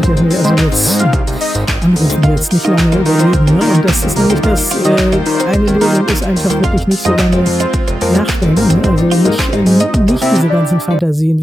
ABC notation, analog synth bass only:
X:1
M:4/4
L:1/16
Q:1/4=109
K:Eb
V:1 name="Analog synth bass" clef=bass
A,,,2 z A,, z A,,, A,,2 C,, C,, z A,,, A,,, z D,,2 | E,,2 z E, z E,, E,2 z E,, E,2 z E,, C,, D,, | E,,2 z E, z E,, E,2 z E,, E,2 E, z E,, E,, | F,,,2 z F,, z F,,, F,,2 z F,,, F,,2 z F,,, A,,, G,,, |
A,,,2 z A,, z A,,, A,,2 C,, C,, C,2 z4 |]